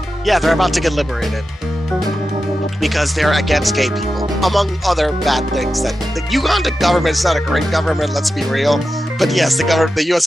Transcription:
0.03 tonewheel organ G1, ride
0.07 tonewheel organ F4
0.29 tonewheel organ G4, ride
0.43 tonewheel organ A#1, hollow-body jazz guitar D#3 A#3 D4, snare, hi-hat pedal, ride
0.69 ride
0.83 tonewheel organ C2, ride
1.09 ride
1.22 tonewheel organ D2, snare, hi-hat pedal, ride
1.49 tonewheel organ D2, ride
1.61 tonewheel organ D#2, hollow-body jazz guitar D#3 A#3, ride
1.88 tonewheel organ F#3 F#4, ride
2.01 tonewheel organ G#2 G4, snare, hi-hat pedal, ride
2.05 tonewheel organ G3 D4 D#4
2.29 tonewheel organ G3 D4 D#4 G4, ride
2.42 tonewheel organ G2, ride
2.69 ride
2.82 tonewheel organ D#2, snare, hi-hat pedal, ride
3.08 ride
3.21 tonewheel organ F2, hollow-body jazz guitar F3 G#3 D#4 G4, snare, ride
3.48 tonewheel organ G3 C4 D#4 G4, kick, ride
3.61 tonewheel organ G2, snare, hi-hat pedal, ride
3.66 tonewheel organ G#3 D#4 F4 G#4
3.88 tonewheel organ G#3 D#4 F4 G#4, ride
4.02 tonewheel organ C2, ride
4.28 hollow-body jazz guitar F3 G#3 D#4 G4, snare, ride
4.42 tonewheel organ D#2, snare, hi-hat pedal, ride
4.68 ride
4.82 tonewheel organ C2, ride
5.08 tonewheel organ F#3 F#4, ride
5.21 tonewheel organ A#1 G4, snare, hi-hat pedal, ride
5.26 tonewheel organ G3 C4 D#4
5.48 tonewheel organ G3 C4 D#4 G4, ride
5.61 tonewheel organ G#1, ride
5.87 snare, ride
6.00 tonewheel organ A#1, snare, hi-hat pedal, ride
6.05 tonewheel organ F5
6.26 tonewheel organ D5, ride
6.40 tonewheel organ C2, ride
6.46 tonewheel organ D#5
6.66 tonewheel organ D5, ride
6.80 tonewheel organ D2, hollow-body jazz guitar D#3 A#3 D4, snare, hi-hat pedal, ride
6.85 tonewheel organ C5
7.07 tonewheel organ A4, ride
7.20 tonewheel organ D#2, ride
7.25 tonewheel organ A#4
7.47 hollow-body jazz guitar D#3 A#3 D4, tonewheel organ G#4, ride
7.61 tonewheel organ F2 G4, snare, hi-hat pedal, ride
7.87 tonewheel organ F4, ride
8.01 tonewheel organ G2 D#4, ride
8.27 tonewheel organ G3, ride
8.41 tonewheel organ G#2 A#3, snare, hi-hat pedal, ride
8.67 hollow-body jazz guitar D#3 A#3 D4, tonewheel organ D4, ride
8.81 tonewheel organ A#2, ride
8.85 tonewheel organ D#4
9.07 tonewheel organ C5, ride
9.20 tonewheel organ C3, hollow-body jazz guitar D#3 A#3 D4, snare, hi-hat pedal, ride
9.25 tonewheel organ B4
9.47 tonewheel organ A#4, ride
9.60 tonewheel organ G2, hollow-body jazz guitar G3 B3 F4 A#4, ride
9.87 ride

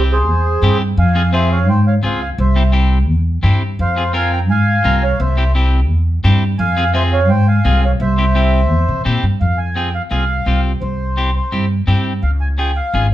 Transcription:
Already playing: upright bass C2, clean electric guitar C4 E4 G4
0.12 accordion G#4 C5
0.27 upright bass E2
0.62 upright bass G2, clean electric guitar C4 E4 G4
0.97 upright bass F2, accordion F5 G#5
1.15 clean electric guitar C4 F4 G#4
1.33 clean electric guitar C4 F4 G#4, accordion C5 E5
1.51 accordion C#5 F5
1.68 upright bass G#2, accordion C5 G5
1.87 accordion C#5 F5
2.03 upright bass C#2, clean electric guitar C4 F4 G#4, accordion C5 F5
2.22 accordion F5 G#5
2.38 upright bass C2, accordion C5 E5
2.56 clean electric guitar C4 E4 G4
2.72 clean electric guitar C4 E4 G4
3.09 upright bass E2
3.43 upright bass G2, clean electric guitar C4 E4 G4
3.79 upright bass F2, accordion C5 F5
3.96 clean electric guitar C4 F4 G#4
4.13 clean electric guitar C4 F4 A#4, accordion F5 G#5
4.33 accordion G5 A#5
4.49 upright bass G#2, accordion F5 G#5
4.84 upright bass C2, clean electric guitar C4 F4 A#4
5.03 accordion C#5 F5
5.19 upright bass C2, accordion C5 E5
5.37 clean electric guitar C4 E4 G4
5.55 clean electric guitar C4 E4 G4
5.89 upright bass E2
6.24 upright bass G2, clean electric guitar C4 E4 G4
6.58 upright bass F2, accordion F5 G#5
6.77 clean electric guitar C4 F4 G#4
6.94 clean electric guitar C4 F4 G#4, accordion C5 E5
7.12 accordion C#5 F5
7.29 upright bass G#2, accordion C5 G5
7.47 accordion F5 G#5
7.65 upright bass C2, clean electric guitar C4 F4 G#4
7.84 accordion C#5 F5
8.00 upright bass C2, accordion C5 E5
8.18 clean electric guitar C4 E4 G4
8.35 clean electric guitar C4 E4 G4
8.71 upright bass E2
8.88 upright bass C3
9.05 upright bass A#2, clean electric guitar C4 E4 G4
9.23 upright bass G2
9.41 upright bass F2, accordion F5
9.58 accordion G#5
9.76 clean electric guitar C4 F4 G#4, accordion G5
9.95 accordion F5
10.11 upright bass C2, clean electric guitar C4 F4 G#4, accordion F5
10.46 upright bass C2, clean electric guitar C4 F4 G4
10.81 upright bass C2, accordion C5
11.17 clean electric guitar C4 E4 G4
11.36 accordion C5
11.52 upright bass G2, clean electric guitar C4 E4 G4
11.87 upright bass G2, clean electric guitar C4 E4 G4
12.23 upright bass C#2, accordion F5
12.41 accordion G#5
12.58 clean electric guitar C#4 F4 G#4, accordion G5
12.76 accordion F5
12.93 upright bass G#1, clean electric guitar C#4 F4 G#4

